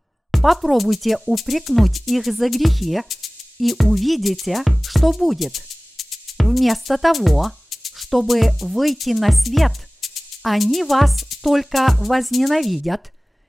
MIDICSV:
0, 0, Header, 1, 2, 480
1, 0, Start_track
1, 0, Tempo, 576923
1, 283, Time_signature, 4, 2, 24, 8
1, 10653, End_track
2, 0, Start_track
2, 0, Title_t, "Drums"
2, 283, Note_on_c, 9, 36, 98
2, 291, Note_on_c, 9, 69, 46
2, 366, Note_off_c, 9, 36, 0
2, 374, Note_off_c, 9, 69, 0
2, 424, Note_on_c, 9, 69, 29
2, 507, Note_off_c, 9, 69, 0
2, 663, Note_on_c, 9, 69, 58
2, 746, Note_off_c, 9, 69, 0
2, 771, Note_on_c, 9, 69, 49
2, 854, Note_off_c, 9, 69, 0
2, 905, Note_on_c, 9, 69, 28
2, 988, Note_off_c, 9, 69, 0
2, 1142, Note_on_c, 9, 69, 54
2, 1225, Note_off_c, 9, 69, 0
2, 1249, Note_on_c, 9, 69, 43
2, 1332, Note_off_c, 9, 69, 0
2, 1383, Note_on_c, 9, 69, 31
2, 1466, Note_off_c, 9, 69, 0
2, 1484, Note_on_c, 9, 36, 84
2, 1567, Note_off_c, 9, 36, 0
2, 1623, Note_on_c, 9, 69, 55
2, 1706, Note_off_c, 9, 69, 0
2, 1729, Note_on_c, 9, 69, 50
2, 1813, Note_off_c, 9, 69, 0
2, 1863, Note_on_c, 9, 69, 29
2, 1946, Note_off_c, 9, 69, 0
2, 2103, Note_on_c, 9, 69, 61
2, 2186, Note_off_c, 9, 69, 0
2, 2204, Note_on_c, 9, 36, 105
2, 2211, Note_on_c, 9, 69, 49
2, 2287, Note_off_c, 9, 36, 0
2, 2294, Note_off_c, 9, 69, 0
2, 2344, Note_on_c, 9, 69, 29
2, 2427, Note_off_c, 9, 69, 0
2, 2584, Note_on_c, 9, 69, 58
2, 2668, Note_off_c, 9, 69, 0
2, 2690, Note_on_c, 9, 69, 52
2, 2774, Note_off_c, 9, 69, 0
2, 2824, Note_on_c, 9, 69, 30
2, 2907, Note_off_c, 9, 69, 0
2, 3064, Note_on_c, 9, 69, 56
2, 3147, Note_off_c, 9, 69, 0
2, 3164, Note_on_c, 9, 36, 99
2, 3170, Note_on_c, 9, 69, 46
2, 3247, Note_off_c, 9, 36, 0
2, 3253, Note_off_c, 9, 69, 0
2, 3302, Note_on_c, 9, 69, 32
2, 3385, Note_off_c, 9, 69, 0
2, 3543, Note_on_c, 9, 69, 59
2, 3626, Note_off_c, 9, 69, 0
2, 3651, Note_on_c, 9, 69, 51
2, 3734, Note_off_c, 9, 69, 0
2, 3784, Note_on_c, 9, 69, 30
2, 3867, Note_off_c, 9, 69, 0
2, 3884, Note_on_c, 9, 36, 94
2, 3967, Note_off_c, 9, 36, 0
2, 4025, Note_on_c, 9, 69, 60
2, 4108, Note_off_c, 9, 69, 0
2, 4125, Note_on_c, 9, 36, 104
2, 4132, Note_on_c, 9, 69, 52
2, 4208, Note_off_c, 9, 36, 0
2, 4215, Note_off_c, 9, 69, 0
2, 4266, Note_on_c, 9, 69, 29
2, 4349, Note_off_c, 9, 69, 0
2, 4505, Note_on_c, 9, 69, 63
2, 4588, Note_off_c, 9, 69, 0
2, 4612, Note_on_c, 9, 69, 53
2, 4696, Note_off_c, 9, 69, 0
2, 4745, Note_on_c, 9, 69, 30
2, 4828, Note_off_c, 9, 69, 0
2, 4985, Note_on_c, 9, 69, 59
2, 5068, Note_off_c, 9, 69, 0
2, 5091, Note_on_c, 9, 69, 47
2, 5174, Note_off_c, 9, 69, 0
2, 5224, Note_on_c, 9, 69, 33
2, 5308, Note_off_c, 9, 69, 0
2, 5325, Note_on_c, 9, 36, 92
2, 5408, Note_off_c, 9, 36, 0
2, 5465, Note_on_c, 9, 69, 60
2, 5548, Note_off_c, 9, 69, 0
2, 5571, Note_on_c, 9, 69, 51
2, 5654, Note_off_c, 9, 69, 0
2, 5704, Note_on_c, 9, 69, 30
2, 5787, Note_off_c, 9, 69, 0
2, 5944, Note_on_c, 9, 69, 63
2, 6027, Note_off_c, 9, 69, 0
2, 6045, Note_on_c, 9, 36, 111
2, 6052, Note_on_c, 9, 69, 47
2, 6128, Note_off_c, 9, 36, 0
2, 6136, Note_off_c, 9, 69, 0
2, 6184, Note_on_c, 9, 69, 29
2, 6267, Note_off_c, 9, 69, 0
2, 6423, Note_on_c, 9, 69, 62
2, 6506, Note_off_c, 9, 69, 0
2, 6530, Note_on_c, 9, 69, 52
2, 6613, Note_off_c, 9, 69, 0
2, 6664, Note_on_c, 9, 69, 30
2, 6747, Note_off_c, 9, 69, 0
2, 6904, Note_on_c, 9, 69, 56
2, 6987, Note_off_c, 9, 69, 0
2, 7005, Note_on_c, 9, 36, 96
2, 7012, Note_on_c, 9, 69, 49
2, 7088, Note_off_c, 9, 36, 0
2, 7095, Note_off_c, 9, 69, 0
2, 7146, Note_on_c, 9, 69, 33
2, 7229, Note_off_c, 9, 69, 0
2, 7384, Note_on_c, 9, 69, 61
2, 7467, Note_off_c, 9, 69, 0
2, 7492, Note_on_c, 9, 69, 52
2, 7575, Note_off_c, 9, 69, 0
2, 7625, Note_on_c, 9, 69, 29
2, 7709, Note_off_c, 9, 69, 0
2, 7724, Note_on_c, 9, 36, 91
2, 7807, Note_off_c, 9, 36, 0
2, 7864, Note_on_c, 9, 69, 65
2, 7948, Note_off_c, 9, 69, 0
2, 7964, Note_on_c, 9, 36, 97
2, 7973, Note_on_c, 9, 69, 49
2, 8047, Note_off_c, 9, 36, 0
2, 8056, Note_off_c, 9, 69, 0
2, 8105, Note_on_c, 9, 69, 30
2, 8189, Note_off_c, 9, 69, 0
2, 8346, Note_on_c, 9, 69, 59
2, 8429, Note_off_c, 9, 69, 0
2, 8454, Note_on_c, 9, 69, 49
2, 8537, Note_off_c, 9, 69, 0
2, 8586, Note_on_c, 9, 69, 27
2, 8669, Note_off_c, 9, 69, 0
2, 8825, Note_on_c, 9, 69, 57
2, 8908, Note_off_c, 9, 69, 0
2, 8931, Note_on_c, 9, 69, 46
2, 9014, Note_off_c, 9, 69, 0
2, 9064, Note_on_c, 9, 69, 32
2, 9147, Note_off_c, 9, 69, 0
2, 9163, Note_on_c, 9, 36, 92
2, 9247, Note_off_c, 9, 36, 0
2, 9301, Note_on_c, 9, 69, 62
2, 9385, Note_off_c, 9, 69, 0
2, 9410, Note_on_c, 9, 69, 50
2, 9493, Note_off_c, 9, 69, 0
2, 9543, Note_on_c, 9, 69, 28
2, 9627, Note_off_c, 9, 69, 0
2, 9783, Note_on_c, 9, 69, 60
2, 9867, Note_off_c, 9, 69, 0
2, 9884, Note_on_c, 9, 36, 100
2, 9889, Note_on_c, 9, 69, 46
2, 9967, Note_off_c, 9, 36, 0
2, 9973, Note_off_c, 9, 69, 0
2, 10021, Note_on_c, 9, 69, 29
2, 10104, Note_off_c, 9, 69, 0
2, 10263, Note_on_c, 9, 69, 53
2, 10346, Note_off_c, 9, 69, 0
2, 10370, Note_on_c, 9, 69, 45
2, 10454, Note_off_c, 9, 69, 0
2, 10506, Note_on_c, 9, 69, 28
2, 10589, Note_off_c, 9, 69, 0
2, 10653, End_track
0, 0, End_of_file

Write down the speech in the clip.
Попробуйте упрекнуть их за грехи и увидите, что будет. Вместо того, чтобы выйти на свет, они вас только возненавидят